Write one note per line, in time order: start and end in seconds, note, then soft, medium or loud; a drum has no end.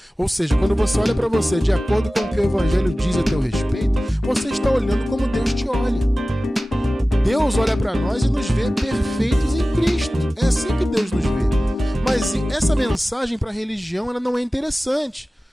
0.50 0.81 C2 loud
0.50 0.70 A#3 medium
0.50 0.81 A#3 medium
0.50 0.82 D4 medium
0.50 0.66 D#4 medium
0.50 0.82 D#4 medium
0.50 0.66 G4 medium
0.50 0.82 G4 medium
0.50 0.65 C5 medium
0.50 kick loud
0.50 closed hi-hat loud
0.66 muted clean electric guitar stroke soft
0.66 closed hi-hat soft
0.78 0.94 A#3 medium
0.78 0.93 D#4 medium
0.78 0.93 G4 medium
0.78 0.92 C5 medium
0.78 kick medium
0.78 closed hi-hat medium
0.93 1.02 A#1 medium
0.93 1.24 A#3 medium
0.93 1.04 A#3 soft
0.93 1.24 D4 medium
0.93 1.24 D#4 medium
0.93 1.05 D#4 soft
0.93 1.05 G4 medium
0.93 1.24 G4 loud
0.93 1.06 C5 medium
0.93 closed hi-hat soft
1.06 1.25 C2 medium
1.06 muted clean electric guitar stroke soft
1.06 snare loud
1.06 closed hi-hat medium
1.21 muted clean electric guitar stroke medium
1.21 closed hi-hat soft
1.33 1.53 D#2 medium
1.33 1.53 A#3 medium
1.33 1.84 A#3 medium
1.33 1.84 D4 medium
1.33 1.85 D#4 medium
1.33 1.49 D#4 medium
1.33 1.85 G4 loud
1.33 1.48 G4 medium
1.33 1.47 C5 medium
1.33 closed hi-hat medium
1.49 muted clean electric guitar stroke soft
1.49 closed hi-hat medium
1.61 1.80 A#1 loud
1.61 muted clean electric guitar stroke soft
1.61 kick loud
1.61 closed hi-hat medium
1.76 1.87 A#3 soft
1.76 1.87 D#4 medium
1.76 1.88 G4 medium
1.76 1.89 C5 medium
1.76 closed hi-hat soft
1.88 2.08 C2 medium
1.88 2.08 A#3 medium
1.88 2.04 D#4 medium
1.88 2.03 G4 loud
1.88 2.02 C5 medium
1.88 closed hi-hat medium
2.03 2.16 C5 soft
2.03 2.16 D#5 medium
2.03 muted clean electric guitar stroke soft
2.03 closed hi-hat soft
2.15 2.35 A#3 medium
2.15 2.31 D#4 loud
2.15 2.31 G4 medium
2.15 2.30 C5 medium
2.15 2.31 D5 medium
2.15 2.31 F5 medium
2.15 snare loud
2.15 closed hi-hat medium
2.31 2.40 C2 medium
2.31 2.58 C5 medium
2.31 muted clean electric guitar stroke soft
2.31 closed hi-hat medium
2.43 2.54 F1 loud
2.43 2.98 G#3 medium
2.43 2.98 C4 medium
2.43 2.98 D#4 medium
2.43 2.99 G4 loud
2.43 muted clean electric guitar stroke soft
2.43 closed hi-hat medium
2.58 2.67 F#1 loud
2.58 2.69 G#3 medium
2.58 2.70 D#4 medium
2.58 2.71 G4 medium
2.58 2.71 C5 medium
2.58 kick medium
2.58 closed hi-hat soft
2.70 2.90 F1 medium
2.70 2.90 G#3 medium
2.70 2.86 D#4 medium
2.70 2.86 G4 medium
2.70 2.85 C5 medium
2.70 kick loud
2.70 closed hi-hat loud
2.86 muted clean electric guitar stroke soft
2.86 closed hi-hat soft
2.98 3.14 G#3 medium
2.98 3.14 D#4 medium
2.98 3.13 G4 medium
2.98 3.12 C5 medium
2.98 kick medium
2.98 closed hi-hat medium
3.13 3.22 F1 medium
3.13 3.44 G#3 medium
3.13 3.25 G#3 soft
3.13 3.44 C4 medium
3.13 3.44 D#4 medium
3.13 3.25 D#4 soft
3.13 3.26 G4 medium
3.13 3.44 G4 loud
3.13 3.26 C5 medium
3.13 closed hi-hat soft
3.26 3.45 G1 loud
3.26 muted clean electric guitar stroke soft
3.26 snare loud
3.26 closed hi-hat medium
3.42 muted clean electric guitar stroke medium
3.42 closed hi-hat medium
3.53 3.73 G#1 medium
3.53 4.04 G#3 medium
3.53 3.73 G#3 medium
3.53 4.04 C4 medium
3.53 4.04 D#4 medium
3.53 3.69 D#4 medium
3.53 4.05 G4 medium
3.53 3.68 G4 medium
3.53 3.68 C5 medium
3.53 closed hi-hat medium
3.69 muted clean electric guitar stroke soft
3.69 closed hi-hat medium
3.81 4.01 G1 loud
3.81 muted clean electric guitar stroke soft
3.81 kick loud
3.81 closed hi-hat medium
3.96 4.07 G#3 medium
3.96 4.08 D#4 medium
3.96 4.08 G4 medium
3.96 4.09 C5 medium
3.96 closed hi-hat soft
4.08 4.28 G#1 medium
4.08 muted clean electric guitar stroke soft
4.08 kick medium
4.08 closed hi-hat medium
4.23 4.43 G#3 medium
4.23 4.43 C4 medium
4.23 4.43 D#4 medium
4.23 4.43 G4 medium
4.23 muted clean electric guitar stroke soft
4.23 closed hi-hat soft
4.36 muted clean electric guitar stroke soft
4.36 snare loud
4.36 closed hi-hat medium
4.51 4.63 G#3 medium
4.51 4.62 C4 medium
4.51 4.64 D#4 medium
4.51 4.63 G4 medium
4.51 4.64 C5 medium
4.51 closed hi-hat medium
4.63 5.13 G#1 loud
4.63 5.18 A#3 medium
4.63 4.80 A#3 medium
4.63 5.19 C4 medium
4.63 5.19 D4 medium
4.63 4.79 D4 medium
4.63 5.19 G4 medium
4.63 4.79 G4 medium
4.63 4.78 C5 medium
4.63 closed hi-hat medium
4.79 muted clean electric guitar stroke soft
4.79 closed hi-hat medium
4.91 5.11 A#3 medium
4.91 5.07 D4 medium
4.91 5.06 G4 medium
4.91 5.05 C5 medium
4.91 kick loud
4.91 closed hi-hat loud
5.06 muted clean electric guitar stroke medium
5.06 closed hi-hat soft
5.18 5.34 A#3 medium
5.18 5.34 D4 medium
5.18 5.33 G4 medium
5.18 5.32 C5 medium
5.18 kick medium
5.18 closed hi-hat medium
5.33 5.43 G#1 medium
5.33 5.64 A#3 medium
5.33 5.45 A#3 soft
5.33 5.64 C4 medium
5.33 5.64 D4 medium
5.33 5.46 D4 medium
5.33 5.64 G4 medium
5.33 5.46 G4 medium
5.33 5.46 C5 medium
5.33 closed hi-hat soft
5.46 5.66 G1 medium
5.46 muted clean electric guitar stroke soft
5.46 snare medium
5.46 closed hi-hat medium
5.62 muted clean electric guitar stroke soft
5.62 closed hi-hat medium
5.73 6.03 G#1 medium
5.73 6.25 A#3 medium
5.73 5.93 A#3 medium
5.73 6.25 C4 medium
5.73 6.25 D4 medium
5.73 5.89 D4 medium
5.73 6.25 G4 medium
5.73 5.89 G4 medium
5.73 5.88 C5 medium
5.73 closed hi-hat medium
5.89 muted clean electric guitar stroke soft
5.89 closed hi-hat medium
6.01 6.21 A#1 loud
6.01 muted clean electric guitar stroke soft
6.01 kick loud
6.01 closed hi-hat medium
6.17 6.28 A#3 soft
6.17 6.29 D4 medium
6.17 6.29 G4 medium
6.17 6.30 C5 medium
6.17 closed hi-hat soft
6.28 6.48 G1 medium
6.28 6.49 A#3 medium
6.28 6.45 D4 medium
6.28 6.45 G4 medium
6.28 6.44 C5 medium
6.28 closed hi-hat medium
6.44 6.63 A#3 medium
6.44 6.63 C4 medium
6.44 6.63 D4 medium
6.44 6.64 G4 medium
6.44 muted clean electric guitar stroke soft
6.44 closed hi-hat soft
6.56 muted clean electric guitar stroke soft
6.56 snare loud
6.56 closed hi-hat medium
6.71 6.80 G#1 medium
6.71 7.02 A#3 medium
6.71 6.83 A#3 medium
6.71 7.01 C4 medium
6.71 7.02 D4 medium
6.71 6.84 D4 medium
6.71 7.02 G4 medium
6.71 6.85 G4 medium
6.71 6.85 C5 medium
6.71 closed hi-hat medium
6.84 6.95 C2 medium
6.84 7.00 A#3 medium
6.84 7.00 D4 medium
6.84 6.99 G4 medium
6.84 6.99 C5 medium
6.84 closed hi-hat medium
6.99 7.08 B1 medium
6.99 muted clean electric guitar stroke soft
6.99 kick medium
6.99 closed hi-hat medium
7.11 7.31 A#1 medium
7.11 7.42 G#3 medium
7.11 7.31 G#3 medium
7.11 7.42 C4 medium
7.11 7.42 D4 medium
7.11 7.28 D4 medium
7.11 7.42 G4 medium
7.11 7.27 G4 medium
7.11 7.26 C5 medium
7.11 kick loud
7.11 closed hi-hat loud
7.27 muted clean electric guitar stroke soft
7.27 closed hi-hat soft
7.39 7.55 G#3 soft
7.39 7.55 D4 soft
7.39 7.54 G4 medium
7.39 7.53 C5 medium
7.39 kick medium
7.39 closed hi-hat medium
7.54 7.63 A#1 loud
7.54 7.84 G#3 medium
7.54 7.65 G#3 soft
7.54 7.84 C4 medium
7.54 7.84 D4 medium
7.54 7.66 D4 medium
7.54 7.84 G4 loud
7.54 7.66 G4 medium
7.54 7.67 C5 medium
7.54 closed hi-hat medium
7.66 7.86 A#1 medium
7.66 muted clean electric guitar stroke soft
7.66 snare loud
7.66 closed hi-hat medium
7.82 muted clean electric guitar stroke soft
7.82 closed hi-hat medium
7.94 8.13 A#1 medium
7.94 8.45 G#3 medium
7.94 8.14 G#3 medium
7.94 8.45 C4 medium
7.94 8.45 D4 medium
7.94 8.10 D4 medium
7.94 8.45 G4 medium
7.94 8.09 G4 medium
7.94 8.08 C5 medium
7.94 closed hi-hat medium
8.10 muted clean electric guitar stroke soft
8.10 closed hi-hat medium
8.21 8.33 A#2 medium
8.21 muted clean electric guitar stroke soft
8.21 kick loud
8.21 closed hi-hat medium
8.37 8.48 G#3 soft
8.37 8.48 D4 soft
8.37 8.49 G4 medium
8.37 8.49 C5 medium
8.37 closed hi-hat soft
8.49 8.60 A#2 loud
8.49 8.69 G#3 medium
8.49 8.64 D4 medium
8.49 8.64 G4 medium
8.49 8.63 C5 medium
8.49 kick medium
8.49 closed hi-hat medium
8.64 8.73 G#2 medium
8.64 8.84 G#3 medium
8.64 8.84 C4 medium
8.64 8.84 D4 medium
8.64 8.84 G4 medium
8.64 muted clean electric guitar stroke soft
8.64 closed hi-hat soft
8.76 muted clean electric guitar stroke soft
8.76 snare loud
8.76 closed hi-hat medium
8.91 9.00 A#2 medium
8.91 9.22 G#3 medium
8.91 9.02 G#3 medium
8.91 9.22 C4 medium
8.91 9.22 D4 medium
8.91 9.03 D4 medium
8.91 9.03 G4 medium
8.91 9.22 G4 medium
8.91 9.04 C5 medium
8.91 closed hi-hat medium
9.03 9.20 G#3 medium
9.03 9.19 D4 medium
9.03 9.18 G4 medium
9.03 9.18 C5 medium
9.03 closed hi-hat medium
9.19 9.28 C#2 medium
9.19 muted clean electric guitar stroke soft
9.19 closed hi-hat soft
9.31 9.62 C2 loud
9.31 9.51 A#3 medium
9.31 9.73 A#3 medium
9.31 9.74 D4 medium
9.31 9.51 D#4 medium
9.31 9.74 D#4 medium
9.31 9.52 G4 medium
9.31 9.74 G4 medium
9.31 9.52 C5 medium
9.31 kick loud
9.31 closed hi-hat loud
9.31 crash medium
9.31 muted conga soft
9.47 closed hi-hat soft
9.58 9.74 A#3 medium
9.58 9.74 D#4 medium
9.58 9.73 G4 medium
9.58 9.73 D5 medium
9.58 kick medium
9.58 closed hi-hat medium
9.58 muted conga soft
9.74 9.83 A#1 medium
9.74 9.85 A#3 soft
9.74 9.85 D#4 medium
9.74 9.86 G4 medium
9.74 9.86 C5 medium
9.74 closed hi-hat medium
9.86 10.06 C2 medium
9.86 10.28 A#3 medium
9.86 10.29 D4 medium
9.86 10.29 D#4 medium
9.86 10.29 G4 medium
9.86 snare loud
9.86 closed hi-hat medium
9.86 high conga medium
10.01 10.12 A#3 medium
10.01 10.13 D#4 medium
10.01 10.13 G4 medium
10.01 10.15 D5 medium
10.01 closed hi-hat soft
10.13 10.33 D#2 loud
10.13 10.30 A#3 medium
10.13 10.29 D#4 medium
10.13 10.29 G4 medium
10.13 10.28 C5 medium
10.13 closed hi-hat medium
10.13 low conga medium
10.29 muted clean electric guitar stroke soft
10.29 closed hi-hat medium
10.41 10.61 A#1 loud
10.41 10.63 A#3 medium
10.41 10.63 D4 medium
10.41 10.63 D#4 medium
10.41 10.63 G4 medium
10.41 muted clean electric guitar stroke soft
10.41 kick loud
10.41 closed hi-hat medium
10.41 low conga medium
10.56 10.67 A#3 soft
10.56 10.68 D#4 medium
10.56 10.69 G4 medium
10.56 10.70 C5 medium
10.56 closed hi-hat soft
10.68 10.88 C2 medium
10.68 10.88 A#3 medium
10.68 11.00 A#3 medium
10.68 11.00 D4 medium
10.68 10.84 D#4 medium
10.68 11.00 D#4 medium
10.68 10.83 G4 medium
10.68 11.00 A#4 medium
10.68 10.83 D5 medium
10.68 closed hi-hat medium
10.84 muted clean electric guitar stroke soft
10.84 closed hi-hat soft
10.96 muted clean electric guitar stroke soft
10.96 snare loud
10.96 closed hi-hat medium
10.96 high conga medium
11.12 11.21 C2 medium
11.12 11.24 A#3 medium
11.12 11.24 D4 medium
11.12 11.24 D#4 medium
11.12 11.24 G4 medium
11.12 muted clean electric guitar stroke medium
11.12 closed hi-hat medium
11.12 high conga medium
11.24 11.35 F1 loud
11.24 11.44 G#3 medium
11.24 11.92 G#3 medium
11.24 11.92 C4 medium
11.24 11.40 D#4 medium
11.24 11.92 D#4 medium
11.24 11.39 G4 medium
11.24 11.92 G4 loud
11.24 11.38 C5 medium
11.24 closed hi-hat medium
11.39 11.48 F#1 medium
11.39 muted clean electric guitar stroke medium
11.39 kick medium
11.39 closed hi-hat medium
11.51 11.71 F1 loud
11.51 11.71 G#3 medium
11.51 11.71 D#4 medium
11.51 11.72 G4 medium
11.51 11.72 C5 medium
11.51 kick loud
11.51 closed hi-hat loud
11.51 muted conga soft
11.67 closed hi-hat soft
11.79 11.95 G#3 medium
11.79 11.94 D#4 medium
11.79 11.94 G4 medium
11.79 11.94 D5 medium
11.79 kick medium
11.79 closed hi-hat medium
11.79 muted conga soft
11.94 12.03 F1 loud
11.94 12.05 G#3 medium
11.94 12.06 D#4 soft
11.94 12.06 G4 medium
11.94 12.07 C5 medium
11.94 closed hi-hat medium
12.07 12.26 G1 medium
12.07 12.49 G#3 medium
12.07 12.49 C4 medium
12.07 12.49 D#4 medium
12.07 12.49 G4 medium
12.07 snare loud
12.07 closed hi-hat medium
12.07 high conga medium
12.22 12.32 G#3 medium
12.22 12.33 D#4 medium
12.22 12.34 G4 medium
12.22 12.35 D5 loud
12.22 closed hi-hat soft
12.34 12.54 G#1 medium
12.34 12.50 G#3 medium
12.34 12.50 D#4 medium
12.34 12.49 G4 medium
12.34 12.48 C5 medium
12.34 closed hi-hat medium
12.49 muted clean electric guitar stroke soft
12.49 closed hi-hat medium
12.62 12.81 G1 loud
12.62 12.83 G#3 medium
12.62 12.83 C4 medium
12.62 12.83 D#4 medium
12.62 12.83 G4 medium
12.62 muted clean electric guitar stroke soft
12.62 kick loud
12.62 closed hi-hat medium
12.62 muted conga soft
12.62 low conga medium
12.77 12.88 G#3 soft
12.77 12.88 D#4 soft
12.77 12.89 G4 medium
12.77 12.90 C5 medium
12.77 closed hi-hat soft
12.89 12.95 G#1 medium
12.89 12.95 G#3 medium
12.89 12.95 C4 medium
12.89 12.95 D#4 medium
12.89 12.95 D#4 loud
12.89 12.95 G4 loud
12.89 12.95 D5 medium
12.89 kick medium
12.89 closed hi-hat medium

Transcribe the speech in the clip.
ou seja, quando você olha para você de acordo com o que o Evangelho diz a teu respeito, você está olhando como Deus te olha. Deus olha para nós e nos vê perfeitos em Cristo. É assim que Deus nos vê. Mas essa mensagem para a religião ela não é interessante,